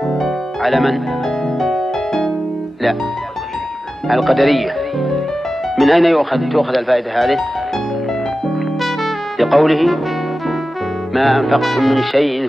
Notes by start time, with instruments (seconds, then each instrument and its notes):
Already playing: grand piano A4 E5 F#5 A5
0.02 grand piano D3 F#3 C4
0.15 grand piano F5
0.20 grand piano F#4 C5 D5 F#5
0.54 grand piano G#4 G#5
0.72 grand piano C#3 E3 B3 B4 F#5 G#5 B5
1.07 grand piano B4 F#5 G#5 B5
1.19 grand piano G5
1.23 grand piano G#4 D#5 E5 G#5
1.42 grand piano C#3 E3 B3
1.60 grand piano F#4 C#5 D#5 F#5
1.94 grand piano G#4 D#5 E5 G#5
2.12 grand piano F3 G#3 D#4 G#4 D#5 F5 G#5
2.81 grand piano A#2 G#3 D4
3.00 grand piano A#5
3.17 grand piano B5
3.36 grand piano A5
3.53 grand piano A#5
3.87 grand piano G#5
4.03 grand piano D#3 F#3 C#4 F5
4.22 grand piano F#5
4.40 grand piano E5
4.58 grand piano D#5
4.76 grand piano C#5
4.93 grand piano D3 F#3 C4 C5
5.10 grand piano C#5
5.28 grand piano D5
5.45 grand piano E5
5.64 grand piano F#5
5.80 grand piano A5
6.33 grand piano C#3 E3 B3
7.21 grand piano F#5
7.38 grand piano A#5
7.55 grand piano F#5
7.72 grand piano A#2 G#3 C#4 G#5
7.90 grand piano C#5
8.09 grand piano E5
8.26 grand piano G5
8.43 grand piano D#3 G3 C#4
8.80 trumpet B4
8.97 trumpet A4
9.14 trumpet G#4
9.38 grand piano D#3 A#3 C#4 F4 F#4 G#4, trumpet F4
9.61 trumpet F#4
9.83 grand piano D#3 A#3 C#4 F4 F#4 G#4, trumpet F4
10.01 grand piano D#3 A#3 C#4 F#4 A#4 F5, trumpet F#4
10.39 trumpet E4
10.45 grand piano D#3 A#3 C#4 F4 F#4 A#4
10.74 trumpet F#4
10.80 grand piano F#2 A3 C#4 E4 G#4
11.24 grand piano B2 A3 C#4 D#4 F#4 G#4
11.42 grand piano B2 A3 C#4 D#4 F#4 B4
11.62 trumpet B4
11.79 trumpet G#4
11.86 grand piano B2 A3 C#4 D#4 F#4 G#4
11.95 trumpet G#4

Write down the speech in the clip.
على من؟ لا القدرية من أين يؤخذ تؤخذ الفائدة هذه؟ لقوله ما أنفقتم من شيء